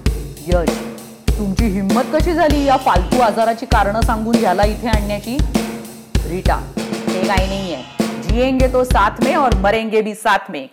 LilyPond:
\new DrumStaff \with { instrumentName = "Drums" } \drummode { \time 4/4 \tempo 4 = 98 <hho bd>8 hho16 bd16 <hho sn>8 hho8 <hho bd>8 <hho bd>8 <hho sn>8 <hho bd>8 | <cymc bd>8 hho16 bd16 <hho sn>8 hho8 <hho bd>8 <hho bd>8 <hho sn>8 <hho bd>8 | <hho bd>8 hho16 bd16 <hho sn>8 hho8 <hho bd>8 <hho bd>8 sn16 sn16 sn16 sn16 | <cymc bd>4 <hho sn>8 bd8 <hho bd>8 bd8 <hho sn>8 bd8 | }